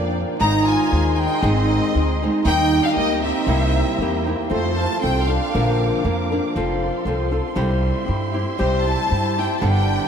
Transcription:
0.00 0.22 F2 medium
0.00 0.39 F3 soft
0.00 0.15 A#3 medium
0.00 0.40 A#3 soft
0.00 0.40 D4 soft
0.00 0.40 A#4 medium
0.00 0.15 D5 medium
0.40 0.74 G#1 medium
0.40 0.92 G#2 medium
0.40 1.43 D#3 medium
0.40 0.91 G#3 medium
0.40 0.92 C4 medium
0.40 0.67 D#4 medium
0.40 0.92 D#4 medium
0.40 2.43 G#4 medium
0.40 0.92 G#4 medium
0.40 3.44 D#5 medium
0.40 0.66 A#5 loud
0.40 2.43 C6 medium
0.66 1.12 F4 medium
0.66 1.12 G#5 medium
0.92 1.26 D#2 medium
0.92 1.42 G#3 medium
0.92 1.42 C4 soft
0.92 1.43 D#4 medium
0.92 1.42 G#4 soft
1.13 1.43 D#4 medium
1.13 1.19 F4 soft
1.13 1.20 G#5 medium
1.18 1.43 G5 medium
1.42 1.76 G#1 loud
1.42 1.94 G#2 medium
1.42 1.95 D#3 medium
1.42 1.94 G#3 medium
1.42 2.20 C4 medium
1.42 1.95 C4 medium
1.42 1.95 D#4 loud
1.42 1.95 G#4 medium
1.42 2.20 D#5 medium
1.95 2.28 D2 medium
1.95 2.21 G#3 medium
1.95 2.22 C4 soft
1.95 2.22 D#4 medium
1.95 2.21 G#4 medium
2.23 2.46 G#3 medium
2.23 2.46 C4 soft
2.23 2.46 D#4 medium
2.23 2.46 G#4 medium
2.44 2.78 D#2 loud
2.44 2.96 D#3 medium
2.44 2.95 G3 medium
2.44 2.96 A#3 medium
2.44 2.84 D#4 medium
2.44 2.96 D#4 medium
2.44 3.46 G4 medium
2.44 2.96 G4 medium
2.44 2.81 G5 loud
2.44 4.48 A#5 medium
2.82 2.92 D4 medium
2.82 2.96 F5 loud
2.92 3.22 G3 soft
2.92 3.18 A#3 medium
2.92 3.20 D#5 medium
2.97 3.30 D2 medium
2.97 3.23 A#3 soft
2.97 3.23 D#4 medium
2.97 3.23 G4 medium
3.19 4.20 C4 medium
3.19 4.21 E5 medium
3.24 3.47 A#3 soft
3.24 3.48 D#4 soft
3.24 3.48 G4 medium
3.47 3.80 C2 loud
3.47 3.99 C3 medium
3.47 3.99 G3 medium
3.47 4.00 A#3 medium
3.47 4.49 E4 medium
3.47 4.00 E4 medium
3.47 4.00 G4 medium
3.47 4.50 C5 medium
3.99 4.32 E2 medium
3.99 4.26 G3 soft
3.99 4.27 A#3 medium
3.99 4.27 E4 medium
3.99 4.26 G4 medium
4.27 4.49 A#3 soft
4.27 4.50 E4 soft
4.27 4.51 G4 medium
4.49 4.85 F2 medium
4.49 5.01 F3 medium
4.49 4.78 A3 medium
4.49 5.02 C4 medium
4.49 5.03 F4 medium
4.49 5.52 A4 medium
4.49 5.02 A4 medium
4.49 4.76 C5 medium
4.49 7.53 F5 medium
4.49 5.52 C6 medium
4.76 4.99 F4 medium
4.76 5.03 A5 medium
5.00 5.37 C2 medium
5.00 5.29 F3 soft
5.00 5.29 C4 medium
5.00 5.29 C4 soft
5.00 5.29 F4 soft
5.00 5.27 A4 soft
5.00 5.27 G5 medium
5.27 5.54 C4 soft
5.27 6.04 D4 medium
5.27 5.54 F4 soft
5.27 5.54 A4 soft
5.27 6.04 F5 medium
5.54 5.88 A#1 loud
5.54 6.05 A#2 medium
5.54 6.05 D3 medium
5.54 6.03 F3 medium
5.54 6.04 A#3 medium
5.54 6.04 D4 medium
5.54 6.54 A#4 medium
5.54 6.05 A#4 medium
5.54 6.54 D6 medium
6.04 6.38 F2 medium
6.04 6.31 F3 medium
6.04 6.31 A#3 medium
6.04 6.31 D4 medium
6.04 6.31 A#4 medium
6.32 6.55 F3 soft
6.32 6.56 A#3 soft
6.32 6.56 D4 medium
6.32 6.56 A#4 medium
6.56 6.88 F1 medium
6.56 7.05 F3 medium
6.56 7.06 C4 medium
6.56 7.06 F4 medium
6.56 7.56 A4 medium
6.56 7.07 A4 medium
6.56 9.60 C6 medium
7.05 7.38 C2 medium
7.05 7.32 F3 medium
7.05 7.32 C4 medium
7.05 7.31 F4 medium
7.05 7.30 A4 medium
7.32 7.55 C4 soft
7.32 7.57 F4 soft
7.32 7.56 A4 medium
7.55 7.89 C2 loud
7.55 8.07 C3 medium
7.55 8.06 G3 medium
7.55 8.06 C4 medium
7.55 8.07 E4 medium
7.55 10.07 G4 medium
7.55 8.08 G4 loud
7.55 9.60 E5 medium
8.06 8.42 G2 medium
8.06 8.34 G3 medium
8.06 8.34 C4 medium
8.06 8.33 E4 medium
8.06 8.33 G4 medium
8.34 8.58 C4 soft
8.34 8.58 E4 soft
8.34 8.58 G4 soft
8.58 8.94 C2 medium
8.58 9.11 C3 medium
8.58 9.08 G3 medium
8.58 8.89 G3 medium
8.58 9.10 C4 medium
8.58 9.10 E4 medium
8.58 9.10 G4 medium
8.58 8.84 C5 medium
8.84 9.38 E4 medium
8.84 9.36 A5 medium
9.09 9.45 G2 medium
9.09 9.36 G3 soft
9.09 9.37 C4 medium
9.09 9.37 E4 medium
9.09 9.37 G4 soft
9.38 9.62 C4 soft
9.38 9.56 E4 medium
9.38 9.62 E4 soft
9.38 9.61 G4 medium
9.38 9.56 G5 medium
9.56 9.66 F4 soft
9.56 9.62 A5 medium
9.61 9.95 G1 loud
9.61 10.07 G2 medium
9.61 10.07 D3 medium
9.61 10.07 G3 medium
9.61 10.07 B3 medium
9.61 10.07 D4 medium
9.61 10.07 G4 medium
9.61 10.07 D5 soft
9.61 10.07 G5 medium
9.61 10.07 B5 medium

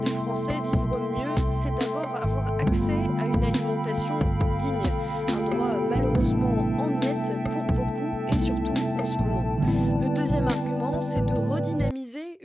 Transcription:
0.00 2.61 C3 medium
0.00 2.62 G3 medium
0.00 2.63 A3 medium
0.00 2.65 B3 medium
0.00 2.66 E4 medium
0.00 9.59 A4 medium
0.00 2.64 E5 medium
0.00 11.91 G5 medium
0.00 2.64 C6 loud
0.05 snare loud
0.05 closed hi-hat medium
0.50 muted fingered electric bass stroke soft
0.50 cross-stick medium
0.50 closed hi-hat soft
0.64 closed hi-hat soft
0.73 0.91 B1 medium
0.73 kick loud
0.79 closed hi-hat soft
0.93 closed hi-hat medium
1.17 muted fingered electric bass stroke soft
1.37 1.74 C2 medium
1.37 kick medium
1.37 snare medium
1.37 closed hi-hat medium
1.80 snare loud
1.80 closed hi-hat medium
2.03 cross-stick medium
2.24 2.61 G#1 medium
2.24 closed hi-hat medium
2.62 6.08 D3 medium
2.62 6.10 G3 medium
2.67 3.05 G1 loud
2.67 5.24 A3 medium
2.67 5.25 B3 medium
2.67 6.12 F5 medium
2.67 6.11 B5 medium
2.67 kick loud
2.67 closed hi-hat medium
2.72 5.26 F4 medium
3.34 3.51 A1 medium
3.34 kick medium
3.53 snare loud
3.53 closed hi-hat medium
3.98 muted fingered electric bass stroke medium
3.98 closed hi-hat soft
4.12 closed hi-hat soft
4.21 4.85 G1 medium
4.21 kick loud
4.26 closed hi-hat soft
4.40 kick medium
4.40 closed hi-hat medium
4.84 5.28 B1 medium
4.84 kick medium
4.84 snare medium
4.84 closed hi-hat medium
5.27 5.66 D2 loud
5.27 5.51 A3 medium
5.27 5.51 F4 medium
5.27 snare loud
5.27 closed hi-hat medium
5.51 5.71 B3 medium
5.51 5.71 G4 medium
5.51 cross-stick medium
5.72 5.94 A4 medium
5.72 closed hi-hat medium
5.95 6.12 A#1 medium
5.95 6.37 D4 medium
5.95 6.36 B4 medium
6.10 8.26 C3 medium
6.10 8.27 G3 medium
6.15 6.73 A1 loud
6.15 8.28 A3 medium
6.15 8.30 B3 medium
6.15 9.59 E5 medium
6.15 11.91 A5 medium
6.15 kick loud
6.15 closed hi-hat medium
6.20 8.31 E4 medium
7.01 snare loud
7.01 closed hi-hat medium
7.45 muted fingered electric bass stroke soft
7.45 cross-stick medium
7.45 closed hi-hat soft
7.60 closed hi-hat soft
7.69 7.86 B1 medium
7.69 kick loud
7.74 closed hi-hat soft
7.88 closed hi-hat medium
8.13 muted fingered electric bass stroke soft
8.30 8.70 C2 medium
8.30 9.62 C3 medium
8.30 9.59 G3 medium
8.30 9.63 A3 medium
8.30 9.62 B3 medium
8.30 kick medium
8.30 snare medium
8.30 closed hi-hat medium
8.35 8.41 D#4 medium
8.41 9.67 E4 medium
8.75 snare loud
8.75 closed hi-hat medium
8.99 cross-stick medium
9.19 9.57 A#1 medium
9.19 closed hi-hat medium
9.58 11.91 D3 medium
9.58 11.91 G3 medium
9.62 10.00 A1 loud
9.62 11.91 B3 medium
9.62 11.91 C4 medium
9.62 11.91 B4 medium
9.62 11.91 D5 medium
9.62 closed hi-hat medium
9.68 11.91 E4 medium
10.30 10.47 B1 medium
10.49 snare loud
10.49 closed hi-hat medium
10.93 muted fingered electric bass stroke soft
10.93 closed hi-hat medium
11.16 11.34 A1 medium
11.36 11.74 A2 loud
11.36 closed hi-hat medium
11.80 11.91 A1 medium
11.80 closed hi-hat medium

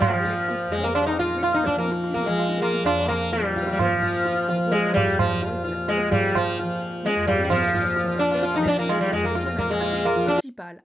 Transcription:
0.00 0.66 F2 medium
0.00 1.19 A#2 medium
0.00 0.11 F3 medium
0.00 0.74 F3 medium
0.00 tabla na loud
0.00 tabla ge medium
0.11 1.76 F3 medium
0.24 0.47 F4 soft
0.24 tabla ge medium
0.48 0.71 F4 soft
0.48 tabla te medium
0.67 2.83 F2 medium
0.72 0.85 G#3 medium
0.72 tabla te medium
0.83 0.95 A#3 medium
0.95 1.06 D4 medium
0.95 tabla na medium
1.06 1.19 D#4 medium
1.19 3.39 A#2 medium
1.19 1.41 F4 loud
1.19 tabla ke medium
1.43 1.54 F4 medium
1.43 tabla na medium
1.54 1.66 D#4 medium
1.66 1.78 D4 medium
1.66 tabla ke medium
1.76 2.29 F3 medium
1.76 1.90 A#3 medium
1.76 tabla te medium
1.92 tabla te medium
2.04 tabla te medium
2.14 2.26 A#3 medium
2.14 tabla ke medium
2.26 3.94 F3 medium
2.26 2.61 G#3 medium
2.26 tabla te medium
2.39 tabla tin medium
2.62 2.85 A#3 medium
2.62 tabla na medium
2.83 5.04 F2 medium
2.83 3.07 D4 medium
2.83 tabla na medium
3.08 3.30 A#3 loud
3.08 tabla ke medium
3.33 3.71 G3 medium
3.33 tabla te medium
3.40 5.55 A#2 medium
3.44 tabla te medium
3.56 3.78 F4 soft
3.56 tabla ke medium
3.67 tabla te medium
3.72 3.79 G3 medium
3.79 4.46 F3 medium
3.79 tabla na loud
3.79 tabla ge medium
3.94 4.50 F3 medium
4.02 4.24 F4 soft
4.02 tabla ge medium
4.26 4.47 F4 soft
4.26 tabla te medium
4.48 6.09 F3 medium
4.48 4.70 F4 soft
4.48 tabla te medium
4.72 4.93 G#3 medium
4.72 tabla te medium
4.94 5.16 G3 loud
4.94 tabla tin medium
4.94 tabla ge medium
5.04 7.15 F2 medium
5.19 5.40 F3 medium
5.19 tabla na medium
5.19 tabla ge medium
5.42 5.63 F4 soft
5.55 7.48 A#2 medium
5.64 5.86 F4 soft
5.88 6.11 G#3 medium
5.88 tabla te medium
6.09 6.62 F3 medium
6.09 6.35 G3 medium
6.09 tabla tin medium
6.09 tabla ge medium
6.35 6.57 F3 medium
6.35 tabla na medium
6.35 tabla ge medium
6.59 8.04 F3 medium
6.59 6.80 F4 soft
7.05 7.27 G#3 loud
7.05 tabla te medium
7.16 9.11 F2 medium
7.27 7.43 G3 loud
7.27 tabla tin medium
7.27 tabla ge medium
7.44 7.50 G3 medium
7.49 9.62 A#2 medium
7.49 8.16 F3 medium
7.49 7.61 F4 soft
7.49 tabla na loud
7.49 tabla ge medium
7.62 7.73 F4 soft
7.73 7.83 F4 soft
7.73 tabla ge medium
7.84 7.95 F4 soft
7.96 8.06 F4 soft
7.96 tabla te medium
8.04 8.59 F3 medium
8.04 8.29 F4 soft
8.19 8.43 D4 loud
8.19 tabla te medium
8.31 8.42 F4 soft
8.43 8.55 F4 loud
8.43 tabla te medium
8.54 8.67 D#4 loud
8.54 tabla te medium
8.59 10.15 F3 medium
8.66 8.78 D4 loud
8.66 tabla ke medium
8.77 8.90 A#3 medium
8.77 tabla te medium
8.89 9.00 G#3 medium
8.89 tabla na medium
9.01 9.12 G3 medium
9.11 10.41 F2 medium
9.11 9.24 G#3 medium
9.11 tabla te medium
9.24 9.34 A#3 medium
9.35 9.45 F4 soft
9.35 tabla te medium
9.46 9.67 F4 soft
9.46 tabla te medium
9.58 9.70 A#3 medium
9.58 tabla ke medium
9.63 10.41 A#2 medium
9.70 10.05 G#3 medium
9.70 tabla te medium
9.81 9.91 F4 soft
9.81 tabla tin medium
9.93 10.14 F4 soft
10.05 10.28 A#3 medium
10.05 tabla na medium
10.15 10.41 F3 medium
10.15 10.37 F4 soft
10.28 10.41 D4 loud
10.28 tabla te medium

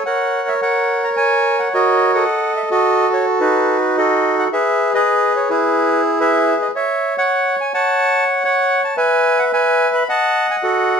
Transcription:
0.06 0.61 A#4 medium
0.06 0.61 C#5 medium
0.06 0.49 F#5 medium
0.48 0.54 E5 medium
0.62 1.68 A#4 medium
0.62 1.15 C#5 medium
0.62 1.04 F#5 medium
1.04 1.10 A#5 medium
1.17 2.24 C#5 medium
1.17 1.59 G#5 loud
1.59 1.73 F#5 medium
1.74 2.25 F#4 medium
1.74 2.25 A#4 medium
1.74 2.12 D#5 medium
2.14 2.69 A4 medium
2.14 2.70 D#5 medium
2.14 2.53 F#5 medium
2.56 2.62 E5 medium
2.71 3.39 F#4 medium
2.71 3.77 A4 medium
2.71 3.09 D#5 medium
3.13 3.25 C#5 medium
3.40 4.47 D#4 medium
3.40 3.96 F#4 medium
3.40 3.97 B4 medium
3.97 4.48 F#4 medium
3.97 4.49 A4 medium
3.97 4.35 D#5 medium
4.39 4.45 F#5 medium
4.53 4.94 G#4 medium
4.53 4.93 B4 medium
4.53 4.91 E5 medium
4.94 5.48 G#4 medium
4.94 5.49 B4 medium
4.94 5.33 D#5 medium
5.36 5.50 C#5 medium
5.50 6.57 E4 medium
5.50 6.19 G#4 medium
5.50 6.01 B4 medium
6.20 6.71 G#4 medium
6.20 6.71 B4 medium
6.20 6.58 E5 medium
6.62 6.68 D#5 medium
6.75 7.16 C#5 medium
6.75 7.14 E5 medium
7.18 7.72 C#5 medium
7.18 7.56 F#5 loud
7.61 7.72 G#5 medium
7.74 8.43 C#5 medium
7.74 8.44 F#5 medium
7.74 8.24 A5 medium
8.44 8.94 C#5 medium
8.44 8.82 F#5 loud
8.85 8.96 A5 medium
8.97 9.52 B4 medium
8.97 9.51 E5 medium
8.97 9.39 G#5 medium
9.39 9.45 F#5 medium
9.53 10.03 B4 medium
9.53 10.03 E5 medium
9.53 9.91 G#5 medium
9.95 10.08 B5 medium
10.09 10.63 D#5 medium
10.09 10.99 F#5 medium
10.09 10.47 A5 loud
10.50 10.56 G#5 medium
10.63 10.99 F#4 medium
10.63 10.99 A4 medium
10.63 10.99 D#5 medium

